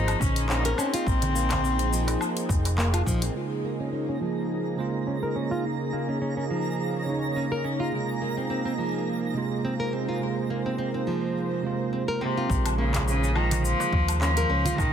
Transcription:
Already playing: analog synth bass G#1, nylon-string guitar F3, analog synth pad A#3 D#4 G#4 C5, cello D#4
0.08 closed hi-hat, darbuka ka, darbuka tek, low woodblock, shaker
0.19 analog synth bass A#1, cello C#4, kick, darbuka tek, darbuka dum, shaker
0.36 closed hi-hat, shaker
0.49 cello C#4, nylon-string guitar C#4, clap, shaker
0.57 cello D#4
0.63 cello C#4, nylon-string guitar A#4, closed hi-hat, darbuka tek, shaker
0.76 cello C4, nylon-string guitar C#4, low woodblock, shaker
0.94 nylon-string guitar F4, closed hi-hat, shaker
1.06 analog synth bass A#1, kick, shaker
1.22 closed hi-hat, darbuka ka, darbuka dum, shaker
1.35 nylon-string guitar A#3, shaker
1.51 nylon-string guitar C4, kick, clap, closed hi-hat, darbuka dum, low woodblock, shaker
1.64 nylon-string guitar C4, shaker
1.79 nylon-string guitar C4, closed hi-hat, shaker
1.93 nylon-string guitar F3, shaker
2.08 closed hi-hat, darbuka ka, darbuka tek, shaker
2.21 low woodblock, shaker
2.37 closed hi-hat, shaker
2.49 analog synth bass F1, kick, darbuka tek, shaker
2.65 closed hi-hat, darbuka tek, shaker
2.78 nylon-string guitar A#3, clap, shaker
2.93 nylon-string guitar F4, closed hi-hat, low woodblock, shaker
3.06 analog synth bass A#1, nylon-string guitar F3, kick, shaker
3.22 nylon-string guitar C4, closed hi-hat, darbuka tek, shaker
3.33 tine electric piano C#3 G#3 F4 C5, synth texture A#5
3.64 nylon-string guitar A#3
3.80 nylon-string guitar C#4
3.92 nylon-string guitar C#4
4.09 nylon-string guitar C#4
4.21 nylon-string guitar F3
4.76 tine electric piano C#3 G#3 F4 C5
5.07 nylon-string guitar C#4
5.23 nylon-string guitar A#4
5.36 nylon-string guitar C#4
5.51 nylon-string guitar F4
5.62 tine electric piano C#3 A#3
5.67 tine electric piano D#4
5.93 nylon-string guitar A#3
6.09 nylon-string guitar C#4
6.21 nylon-string guitar C#4
6.37 nylon-string guitar C#4
6.51 nylon-string guitar F3
6.69 analog synth pad C#5
7.06 tine electric piano C#3 A#3 D#4
7.36 nylon-string guitar C#4
7.52 nylon-string guitar A#4
7.64 nylon-string guitar C#4
7.80 nylon-string guitar F4
7.91 tine electric piano C3 G#3 A#3 F4
8.22 nylon-string guitar A#3
8.37 nylon-string guitar C4
8.50 nylon-string guitar C4
8.65 nylon-string guitar C4
8.78 nylon-string guitar F3
9.17 analog synth pad C5
9.34 tine electric piano C3 G#3 A#3
9.38 tine electric piano F4
9.65 nylon-string guitar C4
9.80 nylon-string guitar A#4
9.93 nylon-string guitar C4
10.09 nylon-string guitar F4
10.19 tine electric piano C3 G#3 A#3 F4
10.50 nylon-string guitar A#3
10.66 nylon-string guitar C4
10.78 nylon-string guitar C4
10.94 nylon-string guitar C4
11.07 nylon-string guitar F3
11.62 tine electric piano C3 G#3 A#3 F4
11.93 nylon-string guitar C4
12.08 nylon-string guitar A#4
12.21 cello C3, nylon-string guitar C4
12.37 nylon-string guitar F4
12.48 analog synth bass A#1, tine electric piano C#3 G#3 C5, kick, shaker
12.52 tine electric piano F4
12.66 closed hi-hat, low woodblock, shaker
12.78 cello C#3, nylon-string guitar A#3
12.94 nylon-string guitar C#4, kick, clap, closed hi-hat, shaker
13.07 cello C#3, nylon-string guitar C#4, shaker
13.23 nylon-string guitar C#4, shaker
13.36 cello D#3, nylon-string guitar F3, low woodblock
13.51 closed hi-hat, darbuka tek, darbuka dum, shaker
13.64 cello F3, shaker
13.80 darbuka tek, shaker
13.92 analog synth bass D#2, kick, darbuka ka, darbuka tek
14.08 closed hi-hat, low woodblock, shaker
14.21 cello F3, nylon-string guitar C#4, clap, shaker
14.37 nylon-string guitar A#4, closed hi-hat, darbuka tek, shaker
14.49 analog synth bass C#2, nylon-string guitar C#4
14.65 nylon-string guitar F4, closed hi-hat, darbuka dum, shaker
14.76 analog synth bass A#1, tine electric piano C#3 A#3, cello D#3, kick, low woodblock, shaker
14.80 tine electric piano D#4

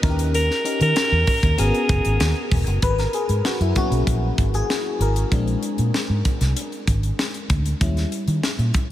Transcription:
0.02 fingered electric bass D#2, fm electric piano C#4 D#4 E4 A#4, kick, closed hi-hat
0.10 fm electric piano G4
0.19 closed hi-hat
0.34 alto saxophone A#4, closed hi-hat
0.51 snare
0.64 fm electric piano C#4 D#4 G4 A#4, closed hi-hat
0.81 fingered electric bass D#3, alto saxophone A#4, closed hi-hat
0.96 snare, closed hi-hat
1.12 fingered electric bass E2
1.27 kick, open hi-hat
1.43 fingered electric bass D#2, kick, closed hi-hat
1.58 fingered electric bass G#1, fm electric piano B3 C#4 F#4 A#4, alto saxophone G#4, closed hi-hat
1.74 closed hi-hat
1.89 fingered electric bass F#1, kick, closed hi-hat
2.05 fingered electric bass G#1, closed hi-hat
2.20 fingered electric bass D#2, snare, closed hi-hat
2.51 fingered electric bass E1, kick, open hi-hat
2.67 fingered electric bass F#1, closed hi-hat
2.82 fingered electric bass G#1, fm electric piano B4, kick, closed hi-hat
2.98 fm electric piano A#4, snare, closed hi-hat
3.13 fm electric piano G#4, closed hi-hat
3.29 fingered electric bass G#2, closed hi-hat
3.45 fm electric piano F#4, snare
3.60 fingered electric bass F#2, fm electric piano E4, closed hi-hat
3.76 fm electric piano F#3 A#3 B3 C#4 F#4, kick, closed hi-hat
3.91 fingered electric bass B1, closed hi-hat
4.07 fingered electric bass A#1, kick, closed hi-hat
4.38 fingered electric bass G#1, kick, closed hi-hat
4.54 fm electric piano G#4, closed hi-hat
4.70 snare
5.00 fingered electric bass G#1, fm electric piano A#4, closed hi-hat
5.16 closed hi-hat
5.31 fingered electric bass A#1, fm electric piano G#3 C4 D4, kick, closed hi-hat
5.47 closed hi-hat
5.63 closed hi-hat
5.78 fingered electric bass A#2, closed hi-hat
5.94 snare
6.09 fingered electric bass G#2
6.25 kick, closed hi-hat
6.41 fingered electric bass C2, snare, closed hi-hat
6.57 closed hi-hat
6.72 closed hi-hat
6.87 fingered electric bass G#1, kick, closed hi-hat
7.03 closed hi-hat
7.19 snare
7.34 closed hi-hat
7.50 fingered electric bass D2, kick, closed hi-hat
7.66 closed hi-hat
7.81 fingered electric bass D#2, fm electric piano G3 C#4 E4, kick, closed hi-hat
7.97 snare, closed hi-hat
8.12 closed hi-hat
8.27 fingered electric bass D#3, closed hi-hat
8.43 snare
8.59 fingered electric bass A#2, closed hi-hat
8.74 kick, closed hi-hat

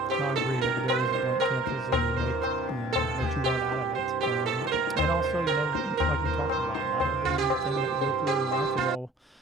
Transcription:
Already playing: tanpura C2 G2 C3
0.10 sitar G4, tabla na
0.36 tanpura C3, sitar A4, tabla te
0.51 tabla te
0.61 sitar A#4, tabla ke
0.77 tabla te
0.88 tanpura C3, sitar C5, tabla na
1.13 sitar C5, tabla te
1.40 tanpura C2, sitar A#4, tabla na
1.65 sitar C5, tabla ke
1.92 tanpura G2, sitar A#4, tabla na, tabla ge
2.17 sitar C5, tabla ge
2.42 tanpura C3, sitar C5, tabla na
2.69 tabla te
2.93 tanpura C3, sitar A4, tabla na, tabla ge
3.18 sitar C5, tabla ge
3.28 sitar G4
3.44 tanpura C2, sitar G4, tabla na
3.72 tabla te
3.95 tanpura G2, sitar C5, tabla tin
4.21 sitar G4, tabla na
4.46 tanpura C3, sitar A4, tabla te
4.62 tabla te
4.67 sitar C5
4.72 sitar A#4, tabla ke
4.87 tabla te
4.97 sitar C5, tabla na, tabla ge
5.01 tanpura C3
5.24 sitar C5, tabla te
5.47 sitar A#4, tabla na
5.52 tanpura C2
5.74 sitar C5, tabla ke
5.97 sitar A#4, tabla na, tabla ge
6.03 tanpura G2
6.24 sitar C5, tabla ge
6.50 tanpura C3, sitar C5, tabla na
6.74 sitar C5, tabla te
7.00 sitar C5, tabla na, tabla ge
7.05 tanpura C3
7.25 sitar F4, tabla ge
7.38 sitar G4
7.50 tabla na
7.56 tanpura C2
7.76 sitar C5, tabla te
8.01 sitar C5, tabla tin
8.06 tanpura G2
8.27 sitar G4, tabla na
8.52 sitar C5, tabla na
8.56 tanpura C3
8.77 sitar F4 C5, tabla ke

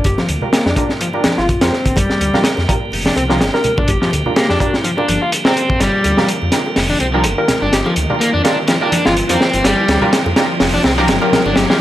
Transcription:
Already playing: tonewheel organ D3 F3 G3 A#3 F4, riser
0.04 detuned saw bass G1, soft synth lead G4, kick, closed hi-hat
0.18 overdriven electric guitar F3, snare, high bongo
0.29 detuned saw bass D2, closed hi-hat
0.41 synth stab D4 F4 G4 A#4, low conga
0.53 overdriven electric guitar A#3, snare, closed hi-hat, high bongo
0.66 detuned saw bass F2, overdriven electric guitar D4, snare
0.76 overdriven electric guitar D4, synth stab D4 F4 G4 A#4, kick, closed hi-hat, high bongo
0.89 snare
1.01 overdriven electric guitar F3, closed hi-hat
1.13 overdriven electric guitar D4, synth stab D4 F4 G4 A#4, high bongo
1.24 snare, closed hi-hat, high conga
1.38 detuned saw bass G1, soft synth lead F4, overdriven electric guitar F4, snare, high bongo
1.49 kick, closed hi-hat
1.61 detuned saw bass F2, overdriven electric guitar C4, synth stab D4 F4 G4 A#4, snare, closed hi-hat
1.72 snare, high bongo
1.86 detuned saw bass G1, kick, closed hi-hat
1.96 detuned saw bass G1, overdriven electric guitar G3, tonewheel organ G4, kick, closed hi-hat, high bongo
2.10 snare
2.21 detuned saw bass D2, closed hi-hat
2.33 synth stab D4 F4 G4 A#4, snare, high bongo, high conga, low conga
2.44 snare, closed hi-hat
2.57 detuned saw bass F2, snare, high bongo
2.68 synth stab D4 F4 G4 A#4, kick, closed hi-hat
2.92 detuned saw bass F1, open hi-hat, high bongo
3.05 overdriven electric guitar D4, snare, high conga
3.16 detuned saw bass C2, overdriven electric guitar C4, closed hi-hat, high bongo
3.29 overdriven electric guitar F3, synth stab D4 F4 G4 A#4, snare
3.41 detuned saw bass G1, snare, closed hi-hat
3.53 synth stab D4 F4 G4 A#4, soft synth lead A#4, snare, high bongo
3.64 soft synth lead A#4, closed hi-hat, low conga
3.77 detuned saw bass G1, overdriven electric guitar D4, kick, high bongo
3.88 detuned saw bass G1, soft synth lead G4, kick, closed hi-hat
4.02 overdriven electric guitar F3, soft synth lead G4, snare
4.12 detuned saw bass D2, closed hi-hat, high bongo
4.26 synth stab D4 F4 G4 A#4, low conga
4.36 overdriven electric guitar A#3, soft synth lead G4, snare, closed hi-hat, high bongo
4.49 detuned saw bass F2, overdriven electric guitar D4, snare
4.60 overdriven electric guitar D4, synth stab D4 F4 G4 A#4, kick, closed hi-hat
4.74 snare, high bongo
4.84 overdriven electric guitar F3, closed hi-hat
4.97 overdriven electric guitar D4, synth stab D4 F4 G4 A#4, high bongo
5.08 detuned saw bass G1, closed hi-hat, high conga
5.22 overdriven electric guitar F4
5.32 closed hi-hat, high bongo
5.45 overdriven electric guitar C4, synth stab D4 F4 G4 A#4, snare
5.57 closed hi-hat, high bongo
5.70 kick
5.80 detuned saw bass G1, overdriven electric guitar G3, tonewheel organ F4, snare, closed hi-hat, high bongo
6.04 detuned saw bass D2, closed hi-hat, high bongo
6.17 synth stab D4 F4 G4 A#4, snare, high conga, low conga
6.29 closed hi-hat
6.42 detuned saw bass F2, high bongo
6.52 synth stab D4 F4 G4 A#4, snare, closed hi-hat
6.66 high bongo
6.76 detuned saw bass F1, snare, open hi-hat
6.90 overdriven electric guitar D4, high conga
7.00 detuned saw bass C2, overdriven electric guitar C4, closed hi-hat, high bongo
7.14 overdriven electric guitar F3, synth stab D4 F4 G4 A#4
7.24 detuned saw bass G1, closed hi-hat, high bongo
7.38 synth stab D4 F4 G4 A#4, soft synth lead A#4
7.48 soft synth lead A#4, snare, closed hi-hat, low conga
7.62 detuned saw bass G1, overdriven electric guitar D4, high bongo
7.73 detuned saw bass G1, soft synth lead G4, snare, closed hi-hat
7.86 overdriven electric guitar F3, high bongo
7.96 detuned saw bass D2, closed hi-hat
8.10 synth stab D4 F4 G4 A#4, low conga
8.20 overdriven electric guitar A#3, closed hi-hat, high bongo
8.33 detuned saw bass F2, overdriven electric guitar D4
8.44 overdriven electric guitar D4, synth stab D4 F4 G4 A#4, snare, closed hi-hat, high bongo
8.68 overdriven electric guitar F3, snare, closed hi-hat
8.81 overdriven electric guitar D4, synth stab D4 F4 G4 A#4, high bongo
8.92 closed hi-hat, high conga
9.05 detuned saw bass G1, overdriven electric guitar F4, soft synth lead F4, snare, high bongo
9.17 closed hi-hat
9.29 detuned saw bass F2, overdriven electric guitar C4, synth stab D4 F4 G4 A#4, closed hi-hat
9.41 snare, high bongo
9.53 detuned saw bass G1, closed hi-hat
9.64 detuned saw bass G1, overdriven electric guitar G3, tonewheel organ E4, snare, closed hi-hat, high bongo
9.88 detuned saw bass D2, snare, closed hi-hat
10.02 synth stab D4 F4 G4 A#4, high bongo, high conga, low conga
10.13 snare, closed hi-hat
10.26 detuned saw bass F2, high bongo
10.36 synth stab D4 F4 G4 A#4, snare, closed hi-hat
10.60 detuned saw bass F1, snare, open hi-hat, high bongo
10.74 overdriven electric guitar D4, high conga
10.84 detuned saw bass C2, overdriven electric guitar C4, snare, high bongo
10.98 overdriven electric guitar F3, synth stab D4 F4 G4 A#4
11.08 detuned saw bass G1, snare, closed hi-hat
11.22 synth stab D4 F4 G4 A#4, soft synth lead A#4, high bongo
11.33 soft synth lead A#4, snare, closed hi-hat, low conga
11.45 detuned saw bass G1, overdriven electric guitar D4, high bongo
11.56 detuned saw bass G1, soft synth lead G4, snare, closed hi-hat
11.70 overdriven electric guitar F3, soft synth lead G4, snare

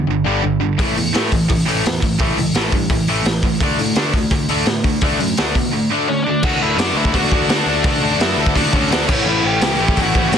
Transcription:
0.07 picked electric bass G1, distorted electric guitar G2 D3
0.26 picked electric bass G1, distorted electric guitar G2 D3 G3
0.43 picked electric bass G1, distorted electric guitar G2 D3
0.61 picked electric bass G1, distorted electric guitar G2 D3
0.79 picked electric bass A1, distorted electric guitar A2 E3 A3, kick, open hi-hat
0.96 picked electric bass E2, distorted electric guitar A2 E3, open hi-hat
1.13 distorted electric guitar A2 E3 A3, picked electric bass A2, snare, open hi-hat
1.31 picked electric bass A1, distorted electric guitar A2 E3, kick, open hi-hat
1.48 picked electric bass A1, distorted electric guitar A2 E3, kick, open hi-hat
1.66 picked electric bass A1, distorted electric guitar A2 E3 A3, open hi-hat
1.83 picked electric bass E2, distorted electric guitar A2 E3, open hi-hat
1.87 snare
2.00 picked electric bass A1, distorted electric guitar A2 E3, kick, open hi-hat
2.19 picked electric bass A1, distorted electric guitar A2 E3 A3, kick, open hi-hat
2.36 picked electric bass C#2, distorted electric guitar A2 E3, open hi-hat
2.53 picked electric bass A1, distorted electric guitar A2 E3 A3, snare, open hi-hat
2.72 picked electric bass G2, distorted electric guitar A2 E3, kick, open hi-hat
2.90 picked electric bass A1, distorted electric guitar A2 E3, kick, open hi-hat
3.07 picked electric bass A1, distorted electric guitar A2 E3 A3, open hi-hat
3.23 picked electric bass A1, distorted electric guitar A2, snare, open hi-hat
3.27 distorted electric guitar E3
3.43 picked electric bass A1, distorted electric guitar A2 E3, kick, open hi-hat
3.60 picked electric bass D2, distorted electric guitar D3 A3 D4, kick, open hi-hat
3.78 picked electric bass A2, distorted electric guitar D3 A3, open hi-hat
3.95 picked electric bass D3, distorted electric guitar D3 A3 D4, snare, open hi-hat
4.14 picked electric bass D2, distorted electric guitar D3 A3, kick, open hi-hat
4.31 picked electric bass D2, distorted electric guitar D3 A3, kick, open hi-hat
4.49 picked electric bass D2, distorted electric guitar D3 A3 D4, open hi-hat
4.66 picked electric bass A2, distorted electric guitar D3 A3, snare, open hi-hat
4.84 picked electric bass D2, distorted electric guitar D3 A3, kick, open hi-hat
5.01 picked electric bass D2, distorted electric guitar D3 A3 D4, kick, open hi-hat
5.19 picked electric bass F#2, distorted electric guitar D3 A3, open hi-hat
5.37 picked electric bass D2, distorted electric guitar D3 A3 D4, snare, open hi-hat
5.55 picked electric bass B2, distorted electric guitar D3 A3, kick, open hi-hat
5.72 distorted electric guitar D3 A3
5.90 distorted electric guitar D3 A3 D4
6.08 distorted electric guitar D3 A3, lead electric guitar C#4 C#5
6.24 distorted electric guitar D3 A3, lead electric guitar D4 D5
6.43 picked electric bass D2, distorted electric guitar D3 A3, lead electric guitar F#4 F#5, kick, crash
6.47 distorted electric guitar D4 F#4 A4
6.60 picked electric bass D2, distorted electric guitar D3 A3 D4 F#4 A4, lead electric guitar E4 E5
6.77 picked electric bass F#2, distorted electric guitar D3 A3 D4 F#4 A4, lead electric guitar D4 D5, snare, open hi-hat
6.94 picked electric bass D2, distorted electric guitar D3 A3 D4 F#4, lead electric guitar E4 E5
7.00 distorted electric guitar A4
7.05 kick
7.14 picked electric bass D2, distorted electric guitar D3 A3 D4 F#4 A4, lead electric guitar F#4 F#5, kick, open hi-hat
7.31 picked electric bass D2, distorted electric guitar D3 A3 D4 F#4 A4, kick
7.47 picked electric bass D2, distorted electric guitar D3 A3 D4, lead electric guitar D4 D5, snare, open hi-hat
7.51 distorted electric guitar F#4 A4
7.66 picked electric bass D2, distorted electric guitar D3 A3 D4 F#4 A4
7.84 picked electric bass D2, distorted electric guitar D3 A3 D4 F#4 A4, lead electric guitar D4 D5, kick, open hi-hat
8.00 picked electric bass D2, distorted electric guitar D3 A3 D4
8.04 distorted electric guitar F#4 A4
8.12 lead electric guitar D5
8.19 picked electric bass F#2, distorted electric guitar D3 A3 D4 F#4, lead electric guitar E4 E5, snare, open hi-hat
8.23 distorted electric guitar A4
8.37 picked electric bass D2, distorted electric guitar D3 A3 D4 F#4 A4
8.46 kick
8.54 picked electric bass D2, distorted electric guitar D3 A3 D4 F#4 A4, lead electric guitar D4 D5, kick, open hi-hat
8.72 picked electric bass D2, distorted electric guitar D3 A3 D4 F#4 A4, lead electric guitar C#4 C#5, kick
8.89 picked electric bass D2, distorted electric guitar D3 A3 D4 F#4 A4, lead electric guitar D4 D5, snare, open hi-hat
9.06 picked electric bass A1, distorted electric guitar A2 E3 A3 C#4 E4, lead electric guitar C#4 C#5, kick, crash
9.23 picked electric bass A1, distorted electric guitar A2 E3 A3 C#4 E4
9.28 lead electric guitar E4 E5
9.40 picked electric bass A1, distorted electric guitar A2 E3 A3 C#4 E4
9.47 lead electric guitar G4 G5
9.60 picked electric bass C#2, distorted electric guitar A2 E3 A3 C#4 E4, snare, open hi-hat
9.79 picked electric bass A1, distorted electric guitar A2 E3 A3 C#4 E4
9.88 kick
9.96 picked electric bass A1, distorted electric guitar A2 E3 A3 C#4 E4, kick, open hi-hat
10.02 lead electric guitar F#4 F#5
10.15 picked electric bass A1, distorted electric guitar A2 E3 A3 C#4 E4, kick
10.32 picked electric bass A1, distorted electric guitar A2 E3 A3, snare, open hi-hat

